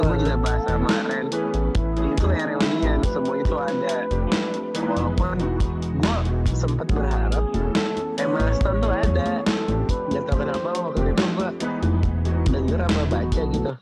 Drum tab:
HH |xxxxxxxxxxxxxxxx|xxxxxxxxxxxxxxxx|xxxxxxxxxxxxxxxx|xxxxxxxxxxxxxxxx|
SD |----o-------o---|-o--o-------o---|----o-------o---|-o--o-------o---|
CG |----------------|----------------|oo-ooo-ooo-ooo-o|oo-ooo-ooo-ooo-o|
BD |o-------o-o---o-|o-------o-o---o-|o-------o-o---o-|o-------o-o---o-|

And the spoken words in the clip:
itu gue juga bahas kemarin ini tuh kayak reunian semuanya tuh ada. Walaupun gue sempat berharap Emma Stone tuh ada. Nggak tahu kenapa waktu itu gue denger apa baca gitu.